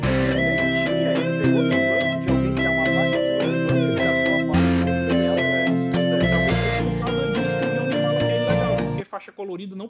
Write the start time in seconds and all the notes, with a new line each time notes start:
0.03 C2 C3 E3 G3 C4 E4 C5
0.31 C3 E3 E5
0.59 C3 E3 G3 C4 E4 C5
0.87 C3 E3 D5
1.14 C3 E3 G3 C4 E4 C5
1.42 C3 E3 C4 E4 C5
1.61 A#4
1.70 G2 C3 E3 G3 C4 E4 C5 E5
1.98 C3 E3 C4 E4 C5
2.27 C2 C3 E3 G3 C4 E4 C5
2.57 C3 E3 E5
2.84 C3 E3 G3 C4 E4 C5
3.13 C3 E3 D5
3.40 C3 E3 G3 C4 E4 C5
3.69 C3 E3 C4 E4 C5
3.97 E2 C3 E3 G3 C4 E4 C5 E5
4.25 C3 E3 C4 E4 C5
4.53 F2 C3 F3 C4 F4 A4
4.82 F2 C3
4.87 C5
5.08 F2 C3 F3 C4 F4 A4 D5
5.38 F2 C3 E5
5.66 F2 C3 F3 C4 F4 A4
5.94 F2 C3 F3 C4 F4 A4 D5
6.21 C2 F2 C3 F3 C4 F4 A4 E5
6.49 A#1 A#2 D3 A#3 D4 A#4 F5
6.54 F3
6.78 A#2 D3 F3 A#3 D4 A#4
7.07 A#2 D3 A#4
7.35 A#2 D3 F3 A#3 D4 A#4 C5
7.63 A#2 D3
7.91 A#2 D3 F3 A#3 D4 A#4 D5
8.20 A#2 D3 F3 A#3 D4 A#4
8.48 B1 A#2 D3 F3 A#3 D4 A#4
8.76 A#2 D3 F3 A#3 D4 A#4